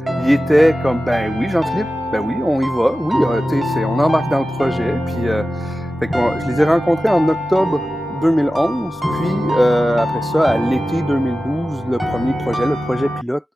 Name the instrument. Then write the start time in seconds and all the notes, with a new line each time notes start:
grand piano
0.06 F1 F2 E5
0.59 F5
1.12 G5
1.62 C3 C4 A4 A5
2.62 C6
3.11 C1 C2 E3 C4 G4 A#5
3.61 A5
4.09 G5
4.60 F1 F2 F3 C4 A4 F5
6.10 G1 F5
6.15 G2
6.59 G5
7.07 A5
7.56 D3 A#3 G4 A#5
8.55 D6
9.02 D1 D2 D3 A3 F#4 C6
9.49 A#5
9.98 A5
10.44 G1 G2 D3 A#3 G4 G5
12.00 D1 D2 F#5
12.53 D6